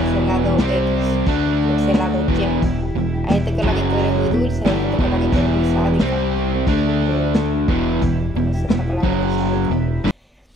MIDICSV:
0, 0, Header, 1, 5, 480
1, 0, Start_track
1, 0, Key_signature, 1, "minor"
1, 0, Tempo, 675676
1, 1861, Time_signature, 4, 2, 24, 8
1, 7181, End_track
2, 0, Start_track
2, 0, Title_t, "Twelve-string acoustic guitar"
2, 0, Program_c, 0, 25
2, 0, Note_on_c, 0, 40, 78
2, 0, Note_on_c, 0, 47, 84
2, 0, Note_on_c, 0, 52, 81
2, 0, Note_on_c, 0, 55, 94
2, 0, Note_on_c, 0, 59, 87
2, 0, Note_on_c, 0, 67, 90
2, 181, Note_off_c, 0, 40, 0
2, 181, Note_off_c, 0, 52, 0
2, 183, Note_off_c, 0, 47, 0
2, 184, Note_off_c, 0, 55, 0
2, 186, Note_off_c, 0, 59, 0
2, 189, Note_on_c, 0, 52, 61
2, 191, Note_off_c, 0, 67, 0
2, 199, Note_on_c, 0, 55, 60
2, 210, Note_on_c, 0, 59, 67
2, 215, Note_on_c, 0, 67, 59
2, 292, Note_off_c, 0, 67, 0
2, 301, Note_on_c, 0, 67, 56
2, 303, Note_off_c, 0, 59, 0
2, 305, Note_off_c, 0, 52, 0
2, 310, Note_off_c, 0, 55, 0
2, 311, Note_on_c, 0, 59, 56
2, 318, Note_on_c, 0, 55, 48
2, 326, Note_on_c, 0, 52, 44
2, 421, Note_off_c, 0, 67, 0
2, 426, Note_off_c, 0, 59, 0
2, 430, Note_off_c, 0, 55, 0
2, 430, Note_on_c, 0, 48, 74
2, 433, Note_off_c, 0, 52, 0
2, 438, Note_on_c, 0, 55, 77
2, 441, Note_on_c, 0, 60, 86
2, 446, Note_on_c, 0, 67, 86
2, 666, Note_off_c, 0, 48, 0
2, 669, Note_off_c, 0, 55, 0
2, 671, Note_off_c, 0, 60, 0
2, 674, Note_off_c, 0, 67, 0
2, 683, Note_on_c, 0, 48, 68
2, 692, Note_on_c, 0, 55, 64
2, 698, Note_on_c, 0, 60, 67
2, 710, Note_on_c, 0, 67, 69
2, 790, Note_off_c, 0, 67, 0
2, 792, Note_off_c, 0, 48, 0
2, 797, Note_off_c, 0, 55, 0
2, 798, Note_on_c, 0, 67, 53
2, 800, Note_off_c, 0, 60, 0
2, 808, Note_on_c, 0, 60, 47
2, 811, Note_on_c, 0, 55, 46
2, 899, Note_off_c, 0, 55, 0
2, 902, Note_on_c, 0, 50, 71
2, 909, Note_off_c, 0, 60, 0
2, 910, Note_off_c, 0, 67, 0
2, 912, Note_on_c, 0, 57, 73
2, 915, Note_on_c, 0, 62, 84
2, 917, Note_on_c, 0, 69, 79
2, 1021, Note_off_c, 0, 50, 0
2, 1027, Note_off_c, 0, 57, 0
2, 1028, Note_off_c, 0, 62, 0
2, 1029, Note_off_c, 0, 69, 0
2, 1038, Note_on_c, 0, 69, 58
2, 1045, Note_on_c, 0, 62, 47
2, 1053, Note_on_c, 0, 57, 41
2, 1143, Note_off_c, 0, 57, 0
2, 1148, Note_off_c, 0, 62, 0
2, 1150, Note_off_c, 0, 69, 0
2, 1150, Note_on_c, 0, 50, 64
2, 1151, Note_on_c, 0, 57, 72
2, 1157, Note_on_c, 0, 62, 70
2, 1165, Note_on_c, 0, 69, 74
2, 1385, Note_off_c, 0, 50, 0
2, 1386, Note_off_c, 0, 57, 0
2, 1389, Note_off_c, 0, 62, 0
2, 1393, Note_off_c, 0, 69, 0
2, 1399, Note_on_c, 0, 50, 72
2, 1402, Note_on_c, 0, 62, 89
2, 1405, Note_on_c, 0, 57, 79
2, 1409, Note_on_c, 0, 69, 84
2, 1500, Note_off_c, 0, 69, 0
2, 1509, Note_on_c, 0, 69, 54
2, 1510, Note_off_c, 0, 50, 0
2, 1511, Note_off_c, 0, 62, 0
2, 1513, Note_off_c, 0, 57, 0
2, 1523, Note_on_c, 0, 62, 50
2, 1532, Note_on_c, 0, 57, 49
2, 1617, Note_on_c, 0, 52, 56
2, 1621, Note_off_c, 0, 57, 0
2, 1624, Note_on_c, 0, 55, 71
2, 1625, Note_off_c, 0, 69, 0
2, 1628, Note_off_c, 0, 62, 0
2, 1631, Note_on_c, 0, 64, 57
2, 1641, Note_on_c, 0, 67, 64
2, 1859, Note_off_c, 0, 52, 0
2, 1863, Note_off_c, 0, 55, 0
2, 1866, Note_off_c, 0, 64, 0
2, 1871, Note_off_c, 0, 67, 0
2, 1876, Note_on_c, 0, 40, 88
2, 1877, Note_on_c, 0, 47, 80
2, 1877, Note_on_c, 0, 52, 77
2, 1883, Note_on_c, 0, 55, 84
2, 1885, Note_on_c, 0, 64, 92
2, 1892, Note_on_c, 0, 67, 91
2, 1988, Note_off_c, 0, 40, 0
2, 1989, Note_off_c, 0, 47, 0
2, 1989, Note_off_c, 0, 52, 0
2, 1989, Note_off_c, 0, 67, 0
2, 1992, Note_off_c, 0, 55, 0
2, 1993, Note_off_c, 0, 64, 0
2, 1998, Note_on_c, 0, 67, 50
2, 2008, Note_on_c, 0, 64, 48
2, 2012, Note_on_c, 0, 55, 50
2, 2022, Note_on_c, 0, 52, 43
2, 2101, Note_off_c, 0, 52, 0
2, 2109, Note_off_c, 0, 55, 0
2, 2109, Note_on_c, 0, 52, 52
2, 2110, Note_off_c, 0, 67, 0
2, 2111, Note_off_c, 0, 64, 0
2, 2117, Note_on_c, 0, 55, 64
2, 2120, Note_on_c, 0, 64, 69
2, 2131, Note_on_c, 0, 67, 67
2, 2223, Note_off_c, 0, 67, 0
2, 2225, Note_off_c, 0, 52, 0
2, 2229, Note_off_c, 0, 55, 0
2, 2230, Note_off_c, 0, 64, 0
2, 2232, Note_on_c, 0, 67, 57
2, 2244, Note_on_c, 0, 64, 51
2, 2247, Note_on_c, 0, 55, 48
2, 2252, Note_on_c, 0, 52, 45
2, 2344, Note_off_c, 0, 52, 0
2, 2346, Note_off_c, 0, 67, 0
2, 2350, Note_off_c, 0, 55, 0
2, 2352, Note_off_c, 0, 64, 0
2, 2353, Note_on_c, 0, 52, 87
2, 2356, Note_on_c, 0, 47, 81
2, 2357, Note_on_c, 0, 40, 80
2, 2359, Note_on_c, 0, 55, 83
2, 2360, Note_on_c, 0, 64, 85
2, 2366, Note_on_c, 0, 67, 78
2, 2579, Note_off_c, 0, 47, 0
2, 2582, Note_on_c, 0, 54, 64
2, 2586, Note_off_c, 0, 55, 0
2, 2587, Note_off_c, 0, 52, 0
2, 2589, Note_off_c, 0, 40, 0
2, 2589, Note_on_c, 0, 61, 65
2, 2591, Note_off_c, 0, 64, 0
2, 2594, Note_off_c, 0, 67, 0
2, 2601, Note_on_c, 0, 66, 75
2, 2608, Note_on_c, 0, 73, 78
2, 2699, Note_off_c, 0, 73, 0
2, 2702, Note_off_c, 0, 54, 0
2, 2705, Note_off_c, 0, 61, 0
2, 2707, Note_on_c, 0, 73, 58
2, 2709, Note_off_c, 0, 66, 0
2, 2718, Note_on_c, 0, 66, 55
2, 2731, Note_on_c, 0, 61, 49
2, 2937, Note_off_c, 0, 73, 0
2, 2945, Note_on_c, 0, 73, 55
2, 2948, Note_off_c, 0, 66, 0
2, 2954, Note_off_c, 0, 61, 0
2, 2956, Note_on_c, 0, 66, 52
2, 2963, Note_on_c, 0, 61, 49
2, 3063, Note_off_c, 0, 73, 0
2, 3068, Note_on_c, 0, 59, 63
2, 3069, Note_off_c, 0, 66, 0
2, 3072, Note_off_c, 0, 61, 0
2, 3075, Note_on_c, 0, 64, 65
2, 3081, Note_on_c, 0, 67, 68
2, 3082, Note_on_c, 0, 71, 69
2, 3305, Note_off_c, 0, 59, 0
2, 3308, Note_off_c, 0, 64, 0
2, 3311, Note_off_c, 0, 67, 0
2, 3312, Note_off_c, 0, 71, 0
2, 3313, Note_on_c, 0, 52, 73
2, 3316, Note_on_c, 0, 59, 78
2, 3325, Note_on_c, 0, 64, 87
2, 3325, Note_on_c, 0, 67, 88
2, 3329, Note_on_c, 0, 71, 84
2, 3427, Note_off_c, 0, 52, 0
2, 3428, Note_off_c, 0, 59, 0
2, 3428, Note_off_c, 0, 71, 0
2, 3433, Note_off_c, 0, 64, 0
2, 3433, Note_off_c, 0, 67, 0
2, 3436, Note_on_c, 0, 71, 56
2, 3443, Note_on_c, 0, 67, 53
2, 3458, Note_on_c, 0, 64, 47
2, 3549, Note_off_c, 0, 71, 0
2, 3552, Note_off_c, 0, 67, 0
2, 3559, Note_off_c, 0, 64, 0
2, 3559, Note_on_c, 0, 59, 61
2, 3570, Note_on_c, 0, 64, 58
2, 3573, Note_on_c, 0, 67, 67
2, 3576, Note_on_c, 0, 71, 65
2, 3790, Note_off_c, 0, 59, 0
2, 3795, Note_off_c, 0, 64, 0
2, 3797, Note_off_c, 0, 67, 0
2, 3798, Note_off_c, 0, 71, 0
2, 3805, Note_on_c, 0, 52, 89
2, 3807, Note_on_c, 0, 59, 81
2, 3810, Note_on_c, 0, 64, 85
2, 3814, Note_on_c, 0, 67, 85
2, 3814, Note_on_c, 0, 71, 94
2, 3903, Note_off_c, 0, 71, 0
2, 3911, Note_on_c, 0, 71, 53
2, 3913, Note_off_c, 0, 52, 0
2, 3914, Note_off_c, 0, 59, 0
2, 3915, Note_off_c, 0, 64, 0
2, 3916, Note_off_c, 0, 67, 0
2, 3924, Note_on_c, 0, 67, 52
2, 3928, Note_on_c, 0, 64, 47
2, 4024, Note_off_c, 0, 64, 0
2, 4026, Note_off_c, 0, 71, 0
2, 4026, Note_on_c, 0, 59, 68
2, 4031, Note_off_c, 0, 67, 0
2, 4032, Note_on_c, 0, 64, 65
2, 4040, Note_on_c, 0, 67, 64
2, 4048, Note_on_c, 0, 71, 61
2, 4142, Note_off_c, 0, 71, 0
2, 4144, Note_off_c, 0, 59, 0
2, 4147, Note_off_c, 0, 64, 0
2, 4150, Note_off_c, 0, 67, 0
2, 4150, Note_on_c, 0, 71, 60
2, 4162, Note_on_c, 0, 67, 51
2, 4169, Note_on_c, 0, 64, 47
2, 4266, Note_off_c, 0, 71, 0
2, 4266, Note_on_c, 0, 48, 86
2, 4268, Note_off_c, 0, 67, 0
2, 4271, Note_off_c, 0, 64, 0
2, 4274, Note_on_c, 0, 60, 75
2, 4277, Note_on_c, 0, 55, 89
2, 4277, Note_on_c, 0, 67, 93
2, 4501, Note_off_c, 0, 48, 0
2, 4507, Note_off_c, 0, 60, 0
2, 4509, Note_off_c, 0, 55, 0
2, 4509, Note_off_c, 0, 67, 0
2, 4509, Note_on_c, 0, 48, 66
2, 4523, Note_on_c, 0, 55, 71
2, 4533, Note_on_c, 0, 60, 65
2, 4534, Note_on_c, 0, 67, 72
2, 4625, Note_off_c, 0, 48, 0
2, 4632, Note_off_c, 0, 55, 0
2, 4633, Note_off_c, 0, 67, 0
2, 4637, Note_off_c, 0, 60, 0
2, 4642, Note_on_c, 0, 67, 52
2, 4647, Note_on_c, 0, 60, 53
2, 4656, Note_on_c, 0, 55, 51
2, 4751, Note_off_c, 0, 67, 0
2, 4752, Note_off_c, 0, 55, 0
2, 4754, Note_off_c, 0, 60, 0
2, 4755, Note_on_c, 0, 50, 74
2, 4757, Note_on_c, 0, 57, 82
2, 4764, Note_on_c, 0, 62, 82
2, 4767, Note_on_c, 0, 69, 85
2, 4868, Note_off_c, 0, 50, 0
2, 4869, Note_off_c, 0, 57, 0
2, 4873, Note_off_c, 0, 62, 0
2, 4874, Note_off_c, 0, 69, 0
2, 4881, Note_on_c, 0, 69, 50
2, 4896, Note_on_c, 0, 62, 53
2, 4902, Note_on_c, 0, 57, 45
2, 4987, Note_on_c, 0, 50, 70
2, 4991, Note_off_c, 0, 69, 0
2, 4993, Note_off_c, 0, 57, 0
2, 4993, Note_off_c, 0, 62, 0
2, 5001, Note_on_c, 0, 57, 65
2, 5001, Note_on_c, 0, 62, 71
2, 5013, Note_on_c, 0, 69, 70
2, 5224, Note_off_c, 0, 50, 0
2, 5224, Note_off_c, 0, 57, 0
2, 5227, Note_off_c, 0, 62, 0
2, 5232, Note_on_c, 0, 50, 75
2, 5233, Note_off_c, 0, 69, 0
2, 5233, Note_on_c, 0, 57, 81
2, 5236, Note_on_c, 0, 62, 89
2, 5242, Note_on_c, 0, 69, 85
2, 5346, Note_off_c, 0, 50, 0
2, 5347, Note_off_c, 0, 57, 0
2, 5348, Note_off_c, 0, 62, 0
2, 5351, Note_off_c, 0, 69, 0
2, 5359, Note_on_c, 0, 69, 54
2, 5372, Note_on_c, 0, 62, 50
2, 5381, Note_on_c, 0, 57, 48
2, 5465, Note_on_c, 0, 52, 57
2, 5470, Note_off_c, 0, 69, 0
2, 5474, Note_off_c, 0, 57, 0
2, 5476, Note_off_c, 0, 62, 0
2, 5477, Note_on_c, 0, 55, 64
2, 5485, Note_on_c, 0, 64, 62
2, 5490, Note_on_c, 0, 67, 60
2, 5703, Note_off_c, 0, 52, 0
2, 5704, Note_on_c, 0, 47, 86
2, 5705, Note_off_c, 0, 55, 0
2, 5705, Note_on_c, 0, 40, 81
2, 5706, Note_off_c, 0, 64, 0
2, 5710, Note_on_c, 0, 52, 87
2, 5712, Note_off_c, 0, 67, 0
2, 5714, Note_on_c, 0, 55, 86
2, 5714, Note_on_c, 0, 64, 87
2, 5720, Note_on_c, 0, 67, 83
2, 5814, Note_off_c, 0, 67, 0
2, 5816, Note_off_c, 0, 64, 0
2, 5819, Note_off_c, 0, 55, 0
2, 5822, Note_off_c, 0, 47, 0
2, 5823, Note_off_c, 0, 40, 0
2, 5823, Note_on_c, 0, 67, 54
2, 5825, Note_off_c, 0, 52, 0
2, 5825, Note_on_c, 0, 64, 49
2, 5828, Note_on_c, 0, 55, 47
2, 5839, Note_on_c, 0, 52, 39
2, 5926, Note_off_c, 0, 52, 0
2, 5930, Note_off_c, 0, 55, 0
2, 5933, Note_off_c, 0, 64, 0
2, 5935, Note_on_c, 0, 52, 58
2, 5939, Note_on_c, 0, 55, 57
2, 5941, Note_off_c, 0, 67, 0
2, 5942, Note_on_c, 0, 64, 66
2, 5953, Note_on_c, 0, 67, 71
2, 6057, Note_off_c, 0, 52, 0
2, 6057, Note_off_c, 0, 67, 0
2, 6058, Note_off_c, 0, 64, 0
2, 6059, Note_off_c, 0, 55, 0
2, 6065, Note_on_c, 0, 67, 54
2, 6066, Note_on_c, 0, 64, 54
2, 6076, Note_on_c, 0, 55, 53
2, 6081, Note_on_c, 0, 52, 44
2, 6175, Note_on_c, 0, 40, 76
2, 6177, Note_off_c, 0, 52, 0
2, 6178, Note_off_c, 0, 64, 0
2, 6179, Note_off_c, 0, 55, 0
2, 6180, Note_on_c, 0, 47, 88
2, 6183, Note_off_c, 0, 67, 0
2, 6185, Note_on_c, 0, 52, 92
2, 6187, Note_on_c, 0, 64, 88
2, 6188, Note_on_c, 0, 55, 81
2, 6193, Note_on_c, 0, 67, 90
2, 6404, Note_off_c, 0, 47, 0
2, 6407, Note_on_c, 0, 54, 68
2, 6416, Note_off_c, 0, 55, 0
2, 6417, Note_off_c, 0, 40, 0
2, 6419, Note_off_c, 0, 64, 0
2, 6419, Note_on_c, 0, 61, 65
2, 6422, Note_off_c, 0, 52, 0
2, 6422, Note_on_c, 0, 66, 67
2, 6425, Note_off_c, 0, 67, 0
2, 6428, Note_on_c, 0, 73, 71
2, 6530, Note_off_c, 0, 73, 0
2, 6533, Note_off_c, 0, 54, 0
2, 6538, Note_on_c, 0, 73, 54
2, 6539, Note_off_c, 0, 61, 0
2, 6541, Note_off_c, 0, 66, 0
2, 6549, Note_on_c, 0, 66, 53
2, 6560, Note_on_c, 0, 61, 40
2, 6754, Note_off_c, 0, 73, 0
2, 6763, Note_on_c, 0, 73, 54
2, 6768, Note_off_c, 0, 66, 0
2, 6776, Note_on_c, 0, 66, 46
2, 6778, Note_off_c, 0, 61, 0
2, 6787, Note_on_c, 0, 61, 43
2, 6891, Note_off_c, 0, 73, 0
2, 6895, Note_off_c, 0, 61, 0
2, 6895, Note_on_c, 0, 59, 72
2, 6898, Note_off_c, 0, 66, 0
2, 6898, Note_on_c, 0, 64, 65
2, 6905, Note_on_c, 0, 67, 68
2, 6913, Note_on_c, 0, 71, 71
2, 7123, Note_off_c, 0, 59, 0
2, 7124, Note_off_c, 0, 64, 0
2, 7129, Note_off_c, 0, 67, 0
2, 7131, Note_on_c, 0, 52, 78
2, 7131, Note_on_c, 0, 59, 69
2, 7132, Note_on_c, 0, 64, 88
2, 7138, Note_on_c, 0, 67, 93
2, 7139, Note_off_c, 0, 71, 0
2, 7147, Note_on_c, 0, 71, 89
2, 7181, Note_off_c, 0, 52, 0
2, 7181, Note_off_c, 0, 59, 0
2, 7181, Note_off_c, 0, 64, 0
2, 7181, Note_off_c, 0, 67, 0
2, 7181, Note_off_c, 0, 71, 0
2, 7181, End_track
3, 0, Start_track
3, 0, Title_t, "Overdriven electric guitar"
3, 0, Program_c, 1, 29
3, 1622, Note_on_c, 1, 47, 92
3, 1624, Note_on_c, 1, 40, 81
3, 1855, Note_off_c, 1, 40, 0
3, 1855, Note_off_c, 1, 47, 0
3, 2117, Note_on_c, 1, 40, 59
3, 2119, Note_on_c, 1, 47, 57
3, 2301, Note_off_c, 1, 40, 0
3, 2302, Note_off_c, 1, 47, 0
3, 2591, Note_on_c, 1, 42, 92
3, 2598, Note_on_c, 1, 49, 82
3, 3059, Note_off_c, 1, 42, 0
3, 3062, Note_off_c, 1, 49, 0
3, 3081, Note_on_c, 1, 40, 73
3, 3084, Note_on_c, 1, 47, 71
3, 3263, Note_off_c, 1, 40, 0
3, 3265, Note_off_c, 1, 47, 0
3, 3311, Note_on_c, 1, 43, 87
3, 3318, Note_on_c, 1, 50, 97
3, 3321, Note_on_c, 1, 55, 93
3, 3539, Note_off_c, 1, 43, 0
3, 3543, Note_off_c, 1, 50, 0
3, 3544, Note_off_c, 1, 55, 0
3, 3546, Note_on_c, 1, 40, 80
3, 3550, Note_on_c, 1, 47, 81
3, 3552, Note_on_c, 1, 52, 82
3, 3774, Note_off_c, 1, 40, 0
3, 3779, Note_off_c, 1, 47, 0
3, 3780, Note_off_c, 1, 52, 0
3, 3783, Note_on_c, 1, 40, 77
3, 3792, Note_on_c, 1, 47, 82
3, 4255, Note_off_c, 1, 40, 0
3, 4259, Note_off_c, 1, 47, 0
3, 5459, Note_on_c, 1, 40, 75
3, 5467, Note_on_c, 1, 47, 85
3, 5693, Note_off_c, 1, 40, 0
3, 5696, Note_off_c, 1, 47, 0
3, 5945, Note_on_c, 1, 47, 63
3, 5946, Note_on_c, 1, 40, 55
3, 6135, Note_off_c, 1, 40, 0
3, 6135, Note_off_c, 1, 47, 0
3, 6412, Note_on_c, 1, 42, 84
3, 6416, Note_on_c, 1, 49, 84
3, 6888, Note_off_c, 1, 42, 0
3, 6891, Note_off_c, 1, 49, 0
3, 6903, Note_on_c, 1, 47, 75
3, 6904, Note_on_c, 1, 40, 57
3, 7093, Note_off_c, 1, 40, 0
3, 7093, Note_off_c, 1, 47, 0
3, 7134, Note_on_c, 1, 43, 83
3, 7139, Note_on_c, 1, 50, 108
3, 7141, Note_on_c, 1, 55, 103
3, 7181, Note_off_c, 1, 43, 0
3, 7181, Note_off_c, 1, 50, 0
3, 7181, Note_off_c, 1, 55, 0
3, 7181, End_track
4, 0, Start_track
4, 0, Title_t, "Fingered electric bass"
4, 0, Program_c, 2, 33
4, 0, Note_on_c, 2, 28, 92
4, 390, Note_off_c, 2, 28, 0
4, 414, Note_on_c, 2, 36, 88
4, 869, Note_off_c, 2, 36, 0
4, 904, Note_on_c, 2, 38, 93
4, 1594, Note_off_c, 2, 38, 0
4, 1620, Note_on_c, 2, 28, 90
4, 1844, Note_off_c, 2, 28, 0
4, 1866, Note_on_c, 2, 28, 81
4, 2087, Note_off_c, 2, 28, 0
4, 2093, Note_on_c, 2, 28, 74
4, 2320, Note_off_c, 2, 28, 0
4, 2337, Note_on_c, 2, 28, 75
4, 2562, Note_off_c, 2, 28, 0
4, 2579, Note_on_c, 2, 30, 95
4, 3032, Note_off_c, 2, 30, 0
4, 3055, Note_on_c, 2, 28, 79
4, 3281, Note_off_c, 2, 28, 0
4, 3300, Note_on_c, 2, 31, 90
4, 3524, Note_off_c, 2, 31, 0
4, 3541, Note_on_c, 2, 28, 92
4, 3764, Note_off_c, 2, 28, 0
4, 3782, Note_on_c, 2, 28, 90
4, 4233, Note_off_c, 2, 28, 0
4, 4269, Note_on_c, 2, 36, 92
4, 4716, Note_off_c, 2, 36, 0
4, 4739, Note_on_c, 2, 38, 83
4, 5431, Note_off_c, 2, 38, 0
4, 5455, Note_on_c, 2, 28, 90
4, 5681, Note_off_c, 2, 28, 0
4, 5698, Note_on_c, 2, 28, 84
4, 5922, Note_off_c, 2, 28, 0
4, 5926, Note_on_c, 2, 28, 76
4, 6156, Note_off_c, 2, 28, 0
4, 6173, Note_on_c, 2, 28, 74
4, 6399, Note_off_c, 2, 28, 0
4, 6416, Note_on_c, 2, 30, 86
4, 6869, Note_off_c, 2, 30, 0
4, 6888, Note_on_c, 2, 28, 75
4, 7116, Note_off_c, 2, 28, 0
4, 7132, Note_on_c, 2, 31, 84
4, 7181, Note_off_c, 2, 31, 0
4, 7181, End_track
5, 0, Start_track
5, 0, Title_t, "Drums"
5, 412, Note_on_c, 9, 46, 49
5, 416, Note_on_c, 9, 38, 103
5, 483, Note_off_c, 9, 46, 0
5, 487, Note_off_c, 9, 38, 0
5, 895, Note_on_c, 9, 46, 49
5, 901, Note_on_c, 9, 36, 99
5, 966, Note_off_c, 9, 46, 0
5, 972, Note_off_c, 9, 36, 0
5, 1375, Note_on_c, 9, 46, 47
5, 1378, Note_on_c, 9, 38, 108
5, 1446, Note_off_c, 9, 46, 0
5, 1449, Note_off_c, 9, 38, 0
5, 1621, Note_on_c, 9, 36, 93
5, 1692, Note_off_c, 9, 36, 0
5, 1863, Note_on_c, 9, 36, 87
5, 1864, Note_on_c, 9, 46, 51
5, 1934, Note_off_c, 9, 36, 0
5, 1935, Note_off_c, 9, 46, 0
5, 2342, Note_on_c, 9, 46, 53
5, 2345, Note_on_c, 9, 38, 100
5, 2413, Note_off_c, 9, 46, 0
5, 2416, Note_off_c, 9, 38, 0
5, 2585, Note_on_c, 9, 36, 88
5, 2656, Note_off_c, 9, 36, 0
5, 2834, Note_on_c, 9, 46, 46
5, 2905, Note_off_c, 9, 46, 0
5, 3307, Note_on_c, 9, 46, 49
5, 3311, Note_on_c, 9, 38, 99
5, 3378, Note_off_c, 9, 46, 0
5, 3382, Note_off_c, 9, 38, 0
5, 3543, Note_on_c, 9, 36, 94
5, 3614, Note_off_c, 9, 36, 0
5, 3783, Note_on_c, 9, 36, 96
5, 3786, Note_on_c, 9, 46, 49
5, 3854, Note_off_c, 9, 36, 0
5, 3857, Note_off_c, 9, 46, 0
5, 4255, Note_on_c, 9, 46, 43
5, 4259, Note_on_c, 9, 38, 103
5, 4326, Note_off_c, 9, 46, 0
5, 4330, Note_off_c, 9, 38, 0
5, 4738, Note_on_c, 9, 36, 100
5, 4741, Note_on_c, 9, 46, 44
5, 4809, Note_off_c, 9, 36, 0
5, 4812, Note_off_c, 9, 46, 0
5, 5216, Note_on_c, 9, 46, 46
5, 5220, Note_on_c, 9, 38, 94
5, 5287, Note_off_c, 9, 46, 0
5, 5291, Note_off_c, 9, 38, 0
5, 5458, Note_on_c, 9, 36, 99
5, 5529, Note_off_c, 9, 36, 0
5, 5695, Note_on_c, 9, 46, 46
5, 5697, Note_on_c, 9, 36, 79
5, 5766, Note_off_c, 9, 46, 0
5, 5768, Note_off_c, 9, 36, 0
5, 6179, Note_on_c, 9, 46, 50
5, 6182, Note_on_c, 9, 38, 103
5, 6250, Note_off_c, 9, 46, 0
5, 6253, Note_off_c, 9, 38, 0
5, 6417, Note_on_c, 9, 36, 86
5, 6488, Note_off_c, 9, 36, 0
5, 6659, Note_on_c, 9, 46, 50
5, 6730, Note_off_c, 9, 46, 0
5, 7150, Note_on_c, 9, 38, 58
5, 7181, Note_off_c, 9, 38, 0
5, 7181, End_track
0, 0, End_of_file